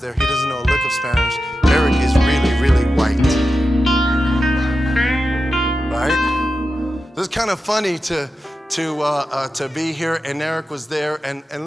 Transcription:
Already playing: F5
0.17 D#5, kick
0.65 C5, kick
1.14 A#4, kick
1.62 C#2 G#3 B3 C#4 D#4 F4 B4, kick, snare
1.67 G#3 G4 B4
1.91 snare
2.14 C#3 G#3 B3 D#4 F4 G#4 C#5, kick
2.21 C#4
2.44 snare
2.68 D#4 F4 G#4 B4, kick
2.98 snare
3.19 C3 D#4
3.23 D#3 A#3 C4 D#4 G4 A#4, kick, crash
3.28 A#3 D5
3.86 F4
4.42 D#4
4.96 C4
5.53 F4
6.10 C5

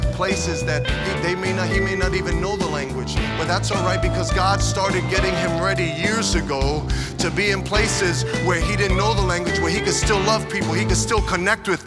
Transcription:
Already playing: B1 D5
0.02 kick, closed hi-hat
0.28 E2 B4, snare, closed hi-hat
0.59 B1, closed hi-hat
0.85 D3 C5, kick, closed hi-hat
0.90 D2 A3 D4
1.14 A4, closed hi-hat
1.45 A2, snare, closed hi-hat
1.71 G4, kick, closed hi-hat
2.02 D2, kick, closed hi-hat
2.32 kick, closed hi-hat
2.60 D2, snare, closed hi-hat
2.89 D2, closed hi-hat
3.17 A1 A2 E3 A3, kick, closed hi-hat
3.45 A1, closed hi-hat
3.73 A1 E5, snare, closed hi-hat
4.03 A1, kick, closed hi-hat
4.29 A1 D5, kick, closed hi-hat
4.60 kick, closed hi-hat
4.85 B1 C5
4.89 snare, closed hi-hat
5.14 C2 C3 G3 C4 E5, kick
5.18 closed hi-hat
5.46 C2, closed hi-hat
5.76 closed hi-hat
6.03 G2, snare, closed hi-hat
6.33 kick, closed hi-hat
6.61 C2, kick, closed hi-hat
6.90 kick, closed hi-hat
7.19 C2, snare, closed hi-hat
7.47 C2, closed hi-hat
7.75 B1 G2 D3 G3 A4, kick, closed hi-hat
8.04 B1, closed hi-hat
8.33 B1 B4, snare, closed hi-hat
8.61 B1 D5, kick, closed hi-hat
8.90 B1 D5, kick, closed hi-hat
9.17 kick, closed hi-hat
9.46 E2 G4, snare, closed hi-hat
9.74 C#2 A4, closed hi-hat
10.03 D2 D3 A3 D4, kick, closed hi-hat
10.32 closed hi-hat
10.60 A2, snare, closed hi-hat
10.89 kick, closed hi-hat
11.18 kick, crash

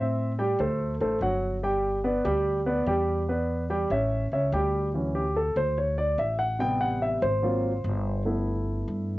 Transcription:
Already playing: A2 C4 C5 E5
0.39 G3 G4 G5
0.59 D2 A3 A4 C5
1.00 A1 A3 A4 C5
1.21 G1 F#3 F#4 F#5
1.63 G3 G4 G5
2.04 B3 B4 D5
2.25 D2 G3 G4 G5
2.66 B3 B4 D5
2.86 E2 G3 G4 G5
3.29 B3 B4 D5
3.70 G3 G4 G5
3.90 A1 C#4 C#5 E5
4.32 C#2 C#4 C#5 E5
4.52 D2 G3 G4 G5
4.94 E3 F#3 C#4
5.15 G4
5.37 A4
5.56 D2 C5
5.78 C#5
5.98 D5
6.18 A1 E5
6.39 F#5
6.59 C3 G3 B3 G5
6.81 F#5
7.02 E5
7.22 G#1 C5
7.42 F#3 A#3 C4 F4
7.84 G1
8.25 A3 B3 E4
8.88 G2

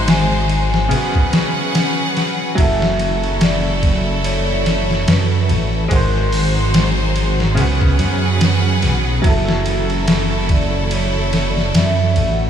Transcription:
Already playing: G#1 F#3 G#3 D#4 F#4 C5 F#5
0.08 G#5, snare, ride
0.49 ride
0.74 snare
0.89 G#1 C#3 B3 C#4 G#4 B4 F#5, ride
0.96 F#4
1.15 kick
1.33 snare, ride
1.75 snare, ride
2.17 F#5, snare, ride
2.55 F#1 F#3 E4 F#4 A4 E5, kick, ride
2.62 A4
2.82 snare
2.99 ride
3.23 ride
3.41 D5, snare, ride
3.83 kick, ride
4.24 C#5, ride
4.66 snare, ride
4.91 snare
5.08 F#2 B4, snare, ride
5.49 A1, ride
5.87 G#3 C5
5.91 G#1 G#3 D#4 F#4 A#4 C5, kick, ride
5.95 C5
6.32 F#5, open hi-hat
6.74 snare, ride
7.16 ride
7.40 snare
7.55 C#2 C#3 B3 C#4 G#4 B4 F#5, ride
7.61 F#4
7.81 kick
7.99 F#2, ride
8.41 snare, ride
8.82 B1, snare, ride
9.22 F#1 F#3 E4 F#4 A4, kick, ride
9.29 A4
9.49 snare
9.66 ride
9.90 ride
10.08 snare, ride
10.49 D5, kick, ride
10.91 C#5, ride
11.33 snare, ride
11.49 D5
11.57 snare
11.74 F#2 E5, snare, ride
12.16 A1, ride
12.32 F#5

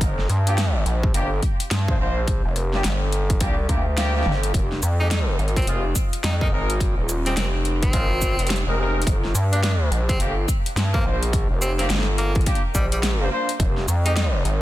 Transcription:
0.01 G1, kick, closed hi-hat
0.19 snare
0.29 G2, cross-stick, closed hi-hat
0.47 A#3 D4 F4 G4, closed hi-hat
0.58 snare, closed hi-hat
0.86 A#1, closed hi-hat
1.03 kick
1.14 G1 A#3 D4 F4 G4, closed hi-hat
1.43 kick, closed hi-hat
1.60 closed hi-hat
1.71 G2, snare, closed hi-hat
1.88 A#3 D4 F4 C5, kick
1.99 A#1 A#3 D4 F4 C5
2.27 kick, closed hi-hat
2.45 F1
2.56 cross-stick, closed hi-hat
2.73 A#3 D4 F4 G4, snare
2.84 G1, snare, closed hi-hat
3.12 closed hi-hat
3.30 kick, closed hi-hat
3.41 C2 A#3 D4 F4 G4, kick, closed hi-hat
3.69 D2 A#3 D4 F4 G4, kick, cross-stick, closed hi-hat
3.98 A#3 D4 F4 G4, snare, closed hi-hat
4.15 A#3 D4 F4 G4, snare
4.22 G1, snare, mid tom
4.32 snare
4.43 closed hi-hat
4.54 F1, kick, closed hi-hat
4.72 snare
4.83 F2, cross-stick, closed hi-hat, shaker
5.00 G#3 C4 D#4 G4
5.11 D#4, snare, closed hi-hat
5.39 G#1, closed hi-hat
5.48 closed hi-hat
5.56 C4, kick, closed hi-hat
5.62 closed hi-hat
5.67 F1 G#3 C4 D#4 F4, closed hi-hat
5.96 kick, closed hi-hat, shaker
6.13 closed hi-hat
6.24 F2 D#4, snare, closed hi-hat
6.41 G#3 C4 D#4 A#4, kick
6.52 G#1 G#3 C4 D#4 A#4
6.70 closed hi-hat
6.80 kick, closed hi-hat
6.98 D#1
7.09 cross-stick, closed hi-hat, shaker
7.26 G#3 C4 D#4 G4, snare, closed hi-hat
7.37 F1 C4, snare, closed hi-hat
7.65 closed hi-hat
7.82 C4, kick, closed hi-hat
7.93 G#1 G#3 C4 D#4 F4, kick, closed hi-hat
8.22 kick, cross-stick, closed hi-hat, shaker
8.39 F1, closed hi-hat
8.47 snare, closed hi-hat
8.50 closed hi-hat
8.56 closed hi-hat
8.67 F1 G#3 C4 D#4 A#4
8.78 G#3 C4 D#4 A#4
9.02 closed hi-hat
9.07 G1, kick, closed hi-hat
9.24 snare
9.35 G2, cross-stick, closed hi-hat, shaker
9.52 A#3 D4 F4 G4, closed hi-hat
9.63 D4, snare, closed hi-hat
9.91 A#1, closed hi-hat
10.09 C4, kick, closed hi-hat
10.20 G1 A#3 D4 F4 G4, closed hi-hat
10.48 kick, closed hi-hat, shaker
10.66 closed hi-hat
10.76 G2, snare, closed hi-hat
10.94 A#3 D4 F4 C5, kick
11.05 A#1 A#3 D4 F4 C5
11.23 closed hi-hat
11.33 kick, closed hi-hat
11.51 F1
11.62 C4, closed hi-hat, shaker
11.79 A#3 C4 D4 F4 G4, cross-stick, snare, closed hi-hat
11.90 G1, snare, closed hi-hat
11.94 snare
11.98 snare
12.03 snare
12.18 A#3, closed hi-hat
12.35 kick, closed hi-hat
12.41 closed hi-hat
12.46 A#3 D4 F4 G4, kick, closed hi-hat
12.55 closed hi-hat
12.75 A#1 G3, kick, cross-stick, closed hi-hat, shaker
12.92 G3, closed hi-hat
13.03 snare, closed hi-hat
13.21 A#3 D4 F4 C5
13.31 A#3 D4 F4 C5
13.49 closed hi-hat
13.60 F1, kick, closed hi-hat
13.77 snare
13.88 F2, cross-stick, closed hi-hat, shaker
14.05 G#3 C4 D#4 G4, closed hi-hat
14.16 D#4, snare, closed hi-hat
14.45 G#1, closed hi-hat

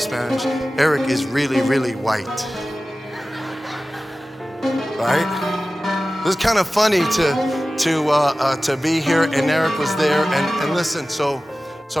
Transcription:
Already playing: D#2 G#2 D#3 G#3
0.08 D#3
0.29 C4
0.38 A#3
0.43 C4
0.69 D#3
0.97 C4
1.12 C#4
1.31 D#2
1.54 C4
1.93 G#2
2.27 A#3
2.54 D#3 G#3
3.18 D#3
3.79 D#2
4.43 G#2
4.63 C4
4.78 G#3
5.05 D#3 F#3
5.41 F3
5.67 D#3
5.84 F#3
6.28 D#2
6.88 G#2
7.00 G#3
7.23 C4
7.51 D#3
8.13 D#3
8.76 D#2
9.06 C#4
9.35 G#2 C4
9.64 G#3
9.80 F#3
9.97 D#3 F3
10.11 F#3
10.23 F3
10.35 F#3
10.47 G#3
10.60 D#3
11.24 D#2

